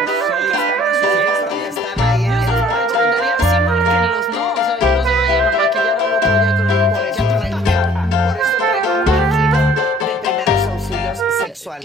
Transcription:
0.07 D4 G4 B4 D5
0.21 D5
0.32 C5
0.53 D4 G4 B4 D5
0.58 B4
0.80 D5
1.03 D4 G4 B4 D5
1.26 D4 G4 B4 D5
1.50 D4 G4 B4 D5
1.76 D4 G4 B4 D5
1.96 A#1 D4 A4 A#4 D5 F5
2.27 G4
2.47 D4 A#4 D5 F5
2.62 A4
2.68 D4 A#4 D5 F5
2.74 A#4
2.93 D4 A#4 D5 F5
2.97 A#4
3.16 D4 A#4 D5 F5
3.20 C5
3.39 F2 D4 A#4 D5 F5
3.69 A#4
3.85 D4 A#4 D5 F5
4.32 D4 A#4 D5 F5
4.56 D4 A#4 D5 F5
4.81 C2 E4 G4 C5 E5
5.05 B4
5.28 E4 G4 C5 E5
5.40 C5
5.52 E4 G4 C5 E5
5.58 D5
5.75 E4 G4 C5 E5
5.98 E4 G4 C5 E5
6.22 G2 E4 G4 C5 E5
6.68 E4 G4 C5 E5
6.94 E4 G4 C5 E5
7.17 A2 E4 G4 C5 E5
7.43 G2
7.65 F2 A4 C5 F5 G5
8.11 A4 C5 F5 G5
8.40 C5
8.59 A4 C5 F5 G5
8.74 G4
8.83 F4 A4 C5 F5 G5
9.06 D2 F#4 A4 C5 D5 F#5
9.18 G4
9.31 A4
9.53 A4 C5 D5 F#5
9.76 A4 C5 D5 F#5
10.00 A4 C5 D5 F#5
10.24 A4 C5 D5 F#5
10.46 G1 G4 A#4 D5 F5
10.92 G4 A#4 D5 F5
11.19 A#4
11.39 G4 A4 A#4 D5 F5

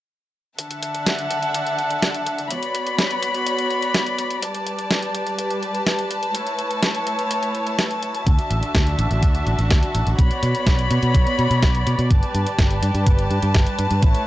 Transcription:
0.58 D3 D4 E5 F#5 A5, closed hi-hat
0.71 closed hi-hat
0.82 closed hi-hat
0.95 closed hi-hat
1.06 snare, closed hi-hat
1.19 closed hi-hat
1.30 closed hi-hat
1.43 closed hi-hat
1.54 closed hi-hat
1.67 closed hi-hat
1.79 closed hi-hat
1.90 closed hi-hat
2.02 snare, closed hi-hat
2.14 closed hi-hat
2.26 closed hi-hat
2.38 closed hi-hat
2.50 B3 F#4 C#5 D5 B5, closed hi-hat
2.63 closed hi-hat
2.75 closed hi-hat
2.87 closed hi-hat
2.98 snare, closed hi-hat
3.11 closed hi-hat
3.23 closed hi-hat
3.35 closed hi-hat
3.47 closed hi-hat
3.59 closed hi-hat
3.71 closed hi-hat
3.83 closed hi-hat
3.95 snare, closed hi-hat
4.06 closed hi-hat
4.19 closed hi-hat
4.31 closed hi-hat
4.43 G3 G4 B4 A5, closed hi-hat
4.55 closed hi-hat
4.67 closed hi-hat
4.79 closed hi-hat
4.91 snare, closed hi-hat
5.03 closed hi-hat
5.15 closed hi-hat
5.27 closed hi-hat
5.39 closed hi-hat
5.50 closed hi-hat
5.63 closed hi-hat
5.75 closed hi-hat
5.87 snare, closed hi-hat
5.99 closed hi-hat
6.11 closed hi-hat
6.23 closed hi-hat
6.34 A3 E4 C#5, closed hi-hat
6.47 closed hi-hat
6.59 closed hi-hat
6.71 closed hi-hat
6.83 snare, closed hi-hat
6.95 closed hi-hat
7.07 closed hi-hat
7.19 closed hi-hat
7.31 closed hi-hat
7.43 closed hi-hat
7.55 closed hi-hat
7.67 closed hi-hat
7.79 snare, closed hi-hat
7.91 closed hi-hat
8.03 closed hi-hat
8.15 closed hi-hat
8.27 D2 D3 D4 F#4 E5, kick, closed hi-hat
8.39 closed hi-hat
8.50 A1, closed hi-hat
8.63 closed hi-hat
8.75 D2, kick, snare, closed hi-hat
8.87 closed hi-hat
8.98 A1, closed hi-hat
9.11 A1, closed hi-hat
9.23 D2, kick, closed hi-hat
9.35 closed hi-hat
9.46 A1, closed hi-hat
9.58 A1, closed hi-hat
9.70 D2, kick, snare, closed hi-hat
9.83 closed hi-hat
9.95 A1, closed hi-hat
10.07 A1, closed hi-hat
10.18 B1 B3 C#5 D5 B5, kick, closed hi-hat
10.31 closed hi-hat
10.43 B2, closed hi-hat
10.55 closed hi-hat
10.67 B1, kick, snare, closed hi-hat
10.79 closed hi-hat
10.90 B2, closed hi-hat
11.03 B2, closed hi-hat
11.14 B1, kick, closed hi-hat
11.27 closed hi-hat
11.39 B2, closed hi-hat
11.51 B2, closed hi-hat
11.63 B1, kick, snare, closed hi-hat
11.75 closed hi-hat
11.87 B2, closed hi-hat
11.98 B2, closed hi-hat
12.10 G1 G3 G4 B4 A5, kick, closed hi-hat
12.23 closed hi-hat
12.34 G2, closed hi-hat
12.47 closed hi-hat
12.59 G1, kick, snare, closed hi-hat
12.71 closed hi-hat
12.82 G2, closed hi-hat
12.94 G2, closed hi-hat
13.06 G1, kick, closed hi-hat
13.19 closed hi-hat
13.30 G2, closed hi-hat
13.42 G2, closed hi-hat
13.54 G1, kick, snare, closed hi-hat
13.66 closed hi-hat
13.79 G2, closed hi-hat
13.91 G2, closed hi-hat
14.02 A1 A3 E4 C#5, kick, closed hi-hat
14.15 closed hi-hat

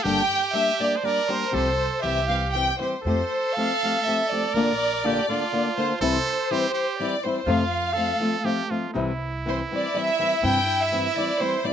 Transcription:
0.03 G1 G2 D3 G3 A#3 D4 G4 G5
0.53 G3 A#3 D4 G4 E5
0.80 G3 A#3 D4 G4 D5
0.97 C5
1.03 G3 A#3 D4 G4 A#4 D5
1.29 G3 A#3 D4 G4 C5
1.51 C2 C3 F3 G3 C4 G4 A4
2.02 C2 E3 G3 C4 G4 E5
2.28 E3 G3 C4 G4 F5
2.51 E3 G3 C4 G5
2.56 G4
2.79 E3 G3 C4 G4 C5
3.02 F2 A4 C5
3.07 F3 A3 C4 G4
3.52 F5
3.57 F3 A3 C4 G4
3.83 F3 A3 C4 G4
4.03 F3 E5
4.07 A3 C4 G4
4.30 F3 A3 C4 G4 D5
4.54 A#1 A#2 D3 A#3 D4 F4 A#4
5.04 D3 A#3 D4 F4 G4
5.28 D3 A#3 D4 F4
5.52 D3 A#3 D4 F4
5.77 D3 A#3 D4 F4 C5
5.99 C2 C3 E3 G3 C4 E4 A4 C5
6.51 E3 G3 C4 E4 G4
6.74 G4
6.99 E3 G3 C4 E4 D5
7.24 E3 G3 C4 E4 C5
7.46 F2 C3 F3 A3 C4 F4 F5
7.93 F3 A4
7.97 A3 C4 F4
8.20 F3 A3 C4 F4
8.44 F3 A3 C4 F4 G4
8.71 F3 A3 C4 F4
8.94 C2 C3 E3 G3 C4 E4
9.46 E3 G3 C4 E4 C5
9.71 E3 G3 C4 E4 D5
9.94 E3 G3 C4 E4 E5
10.19 E3 G3 C4 E4
10.43 G2 C3 E3 G3 C4 E4 G5
10.81 E5
10.92 E3 G3 C4 E4
11.16 E3 G3 C4 E4 D5
11.39 E3 G3 C4 E4 C5
11.64 E3 G3 C4 E4 D5

